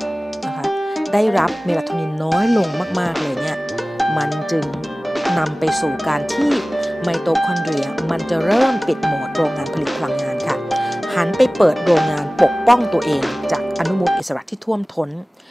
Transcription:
Already playing: 808-style bass D2
0.01 nylon-string guitar D4, closed hi-hat
0.33 closed hi-hat
0.43 nylon-string guitar C4, closed hi-hat
0.64 nylon-string guitar G4, closed hi-hat
0.96 nylon-string guitar D#4, closed hi-hat
1.06 nylon-string guitar D4, closed hi-hat
1.27 nylon-string guitar A#3
1.37 808-style bass D2, kick, closed hi-hat
1.48 nylon-string guitar C4, kick, snare
1.69 nylon-string guitar D4
1.90 nylon-string guitar G4
2.32 808-style bass G1, ambient pad D3 G3 A#3 G4, nylon-string guitar G5, kick, closed hi-hat, crash
2.64 nylon-string guitar D#5, closed hi-hat
2.74 nylon-string guitar D5
2.85 808-style bass G2
2.94 808-style bass G1, nylon-string guitar A#4, closed hi-hat
3.06 808-style bass G1, kick
3.15 nylon-string guitar C5, snare, clap, closed hi-hat
3.37 nylon-string guitar D5
3.48 closed hi-hat
3.69 808-style bass A#2, closed hi-hat
3.78 nylon-string guitar C5, cross-stick, closed hi-hat
4.00 nylon-string guitar G5, closed hi-hat
4.21 closed hi-hat
4.31 nylon-string guitar D#5, closed hi-hat
4.41 nylon-string guitar D5
4.62 808-style bass G1, nylon-string guitar A#4, kick, closed hi-hat
4.74 808-style bass F1, kick
4.84 nylon-string guitar C5, closed hi-hat
5.05 nylon-string guitar D5
5.15 snare
5.25 nylon-string guitar G5, snare, clap, closed hi-hat
5.37 808-style bass G1, kick
5.46 cross-stick, closed hi-hat
5.67 808-style bass D2, ambient pad A3 C4 G4, nylon-string guitar G5, kick, closed hi-hat
5.99 nylon-string guitar D#5, closed hi-hat
6.09 nylon-string guitar D5
6.30 nylon-string guitar A#4, closed hi-hat
6.41 808-style bass D2, kick
6.51 nylon-string guitar C5, snare, clap, closed hi-hat
6.72 nylon-string guitar D5
6.83 closed hi-hat
7.04 closed hi-hat
7.14 nylon-string guitar C5, cross-stick, closed hi-hat
7.35 nylon-string guitar G5, closed hi-hat
7.56 closed hi-hat
7.67 nylon-string guitar D#5, closed hi-hat
7.72 closed hi-hat
7.77 nylon-string guitar D5, closed hi-hat
7.83 closed hi-hat
7.98 808-style bass D2, nylon-string guitar A#4, kick, cross-stick, closed hi-hat
8.09 808-style bass D2, kick
8.19 nylon-string guitar C5, closed hi-hat
8.40 nylon-string guitar D5
8.51 snare
8.61 nylon-string guitar G5, snare, clap, closed hi-hat
8.82 cross-stick, closed hi-hat
9.03 808-style bass G1, ambient pad D3 G3 A#3, nylon-string guitar G5, kick, closed hi-hat
9.35 nylon-string guitar D#5, closed hi-hat
9.45 nylon-string guitar D5
9.56 808-style bass G2
9.66 808-style bass G1, nylon-string guitar A#4, closed hi-hat
9.77 808-style bass G1, kick
9.86 nylon-string guitar C5, snare, clap, closed hi-hat
10.08 nylon-string guitar D5
10.19 closed hi-hat
10.40 808-style bass A#2, closed hi-hat
10.50 nylon-string guitar C5, cross-stick, closed hi-hat
10.71 nylon-string guitar G5, closed hi-hat
10.92 closed hi-hat
11.03 nylon-string guitar D#5, closed hi-hat
11.13 nylon-string guitar D5
11.33 808-style bass G1, nylon-string guitar A#4, kick, closed hi-hat
11.45 808-style bass F1, kick
11.55 nylon-string guitar C5, closed hi-hat
11.76 nylon-string guitar D5
11.87 snare
11.97 nylon-string guitar G5, snare, clap, closed hi-hat
12.08 808-style bass G1, kick
12.17 cross-stick, closed hi-hat
12.39 808-style bass D2, ambient pad D3 A3 C4, nylon-string guitar G5, kick, closed hi-hat
12.70 nylon-string guitar D#5, closed hi-hat
12.80 nylon-string guitar D5
13.01 nylon-string guitar A#4, closed hi-hat
13.13 808-style bass D2, kick
13.23 nylon-string guitar C5, snare, clap, closed hi-hat
13.43 nylon-string guitar D5
13.55 closed hi-hat
13.76 closed hi-hat
13.85 nylon-string guitar C5, cross-stick, closed hi-hat
14.06 nylon-string guitar G5, closed hi-hat

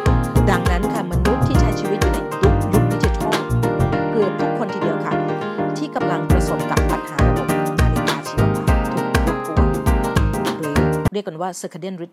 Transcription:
Already playing: kora A#3 C4 D#4 G#4 A#4
0.06 double bass A#1, grand piano D#3 A#3 C4 G#4, kora G#3 F4, finger snap, kick, cross-stick
0.24 shaker
0.36 double bass A#1, grand piano D#3 A#3 C4 G#4, kick, low conga, shaker
0.53 kora A#3 G4, shaker
0.65 kora G#3 F4, finger snap, kick, cross-stick, high bongo, low conga, shaker
0.83 grand piano D#3 A#3 C4 G#4, low bongo, shaker
0.95 high bongo, shaker
1.12 double bass C2, shaker
1.25 grand piano D#3 A#3 C4 G#4, kora C4 G#4, finger snap, cross-stick, low bongo, shaker
1.42 double bass F1, shaker
1.54 double bass A#1, grand piano D#3 G3 D4 F4, kora F4 D5, kick, low conga, shaker
1.72 shaker
1.84 kora A#3 G4, shaker
2.01 grand piano D#3 G3 D4 F4, kora D4 A#4, finger snap, kick, cross-stick, shaker
2.14 high bongo, shaker
2.31 kora D#4 C5, shaker
2.43 double bass G1, grand piano D#3 G3 D4 F4, kora A#3 G4, finger snap, kick, cross-stick
2.61 shaker
2.73 double bass A#1, grand piano D#3 G3 D4 F4, low conga, shaker
2.91 kora D4 A#4, shaker
3.03 kora A#3 G4, finger snap, kick, cross-stick, high bongo, low conga, shaker
3.20 grand piano D#3 G3 D4 F4, low bongo, shaker
3.33 kora A#3 F4, finger snap, cross-stick, clap, high bongo, shaker
3.50 double bass A#1, shaker
3.63 grand piano D#3 G3 D4 F4, kora D4 A#4, low bongo, shaker
3.80 double bass F1, kora A#3 G4, shaker
3.92 grand piano D#3 G3 D4 F4, kora D4 A#4
4.22 kora G#3 F4
4.39 grand piano D#3 G3 D4 F4, kora A#3 G4
4.69 kora D4 A#4
4.81 grand piano D#3 G3 D4 F4, kora G#3 F4
5.11 grand piano D#3 G3 D4 F4
5.28 kora A#3 G4
5.41 kora G#3 F4
5.58 grand piano D#3 G3 D4 F4
6.00 grand piano D#3 G3 D4 F4, kora D4 A#4
6.30 double bass D#2, grand piano D#3 A#3 D4 G4, kick, low conga, shaker
6.47 kora D4 A#4, shaker
6.59 kora F4 D5, low bongo, shaker
6.77 grand piano D#3 A#3 D4 G4, finger snap, kick, cross-stick, shaker
6.89 kora D#4 C5, high bongo, shaker
7.07 shaker
7.19 double bass A#1, grand piano D#3 A#3 D4 G4, kora G4 D#5, finger snap, kick, cross-stick
7.36 kora F4 D5, high bongo, shaker
7.49 grand piano D#3 A#3 D4 G4, kora G4 D#5, low conga, shaker
7.66 shaker
7.78 double bass A#1, kora G4 D#5, finger snap, kick, cross-stick, low conga, shaker
7.96 grand piano D#3 A#3 D4 G4, kora F4 D5, low bongo, shaker
8.08 finger snap, cross-stick, clap, high bongo, shaker
8.25 kora D#4 C5, shaker
8.38 double bass G#1, grand piano C3 G#3 A#3 G4, kora D#4 A#4, low bongo, shaker
8.55 shaker
8.67 grand piano C3 G#3 A#3 G4, kora D#4 C5, kick, low conga, shaker
8.85 shaker
8.97 kora D4 A#4, low bongo, shaker
9.14 grand piano C3 G#3 A#3 G4, finger snap, kick, cross-stick, shaker
9.27 kora C4 G#4, high bongo, shaker
9.45 shaker
9.57 double bass D#2, grand piano C3 G#3 A#3 G4, kora D#4 C5, kick
9.74 high bongo, shaker
9.86 grand piano C3 G#3 A#3 G4, kick, low conga, shaker
10.04 kora D4 A#4, shaker
10.16 double bass G#1, kora D#4 C5, finger snap, kick, cross-stick, low conga, shaker
10.33 grand piano C3 G#3 A#3 G4, low bongo, shaker
10.46 clap, high bongo, shaker
10.63 kora D#4 C5, shaker
10.75 double bass D#2, grand piano D#3 A#3 D4 G4, kora D4 A#4, finger snap, cross-stick, low bongo, shaker
10.93 shaker

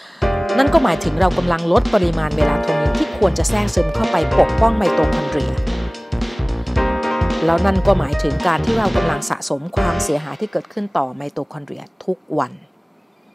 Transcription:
0.22 analog synth bass F1, grand piano G#3 F4 G4 D5, kick, closed hi-hat
0.49 grand piano G#3 F4 G4 D5, closed hi-hat
0.67 analog synth bass A#1, kick, closed hi-hat
0.76 snare, closed hi-hat
0.95 analog synth bass G#1
1.04 analog synth bass G#1, closed hi-hat
1.21 kick, closed hi-hat
1.31 analog synth bass F1, snare, closed hi-hat
1.59 closed hi-hat
1.76 analog synth bass F1, kick, closed hi-hat
1.85 snare, closed hi-hat
2.03 analog synth bass G#1, kick
2.13 analog synth bass G#1, closed hi-hat
2.31 analog synth bass A1, closed hi-hat
2.40 analog synth bass A#1, grand piano A#3 F4 G#4 D5, kick, closed hi-hat
2.68 grand piano A#3 F4 G#4 D5, closed hi-hat
2.85 analog synth bass D2, kick, closed hi-hat
2.95 snare, closed hi-hat
3.13 analog synth bass C2
3.22 analog synth bass C2, closed hi-hat
3.40 kick, closed hi-hat
3.49 analog synth bass A#1, snare, closed hi-hat
3.77 grand piano D5, kick, closed hi-hat
3.94 analog synth bass A#1, grand piano A#4, closed hi-hat
4.04 grand piano D5 F5, snare, closed hi-hat
4.22 analog synth bass C2, grand piano F5
4.31 analog synth bass C2, grand piano A#3 D4 G4 C5 A#5, kick, closed hi-hat
4.38 grand piano D#4
4.49 analog synth bass B1, closed hi-hat
4.58 analog synth bass C2, kick, closed hi-hat
4.85 grand piano A#3 D4 G4 C5, closed hi-hat
4.92 grand piano D#4
5.03 analog synth bass D#2, kick, closed hi-hat
5.13 snare, closed hi-hat
5.31 analog synth bass C2
5.40 analog synth bass C2, closed hi-hat
5.58 kick, closed hi-hat
5.67 analog synth bass A#1, snare, closed hi-hat
5.95 closed hi-hat
6.12 analog synth bass A#1, kick, closed hi-hat
6.21 snare, closed hi-hat
6.39 analog synth bass C2, kick
6.49 analog synth bass A#1, closed hi-hat
6.67 analog synth bass B1, closed hi-hat
6.76 analog synth bass C2, grand piano A#3 D#4 G4 C5, kick, closed hi-hat
7.03 grand piano A#3 D#4 G4 A#4, closed hi-hat
7.11 grand piano C5
7.21 analog synth bass F2, kick, closed hi-hat
7.30 snare, closed hi-hat
7.48 analog synth bass D#2
7.58 analog synth bass D#2, closed hi-hat
7.76 kick, closed hi-hat
7.85 analog synth bass C2, kick, closed hi-hat
8.13 grand piano D#5, kick, closed hi-hat
8.30 analog synth bass C2, closed hi-hat
8.40 grand piano A#5, snare, closed hi-hat
8.58 analog synth bass D#2
8.67 analog synth bass D#1, snare, closed hi-hat
8.85 analog synth bass E1, snare, closed hi-hat
8.94 analog synth bass F1, grand piano G#3 F4 G4 D5, kick, snare
9.77 analog synth bass F1, grand piano G#3 F4 G4 D5, kick, crash

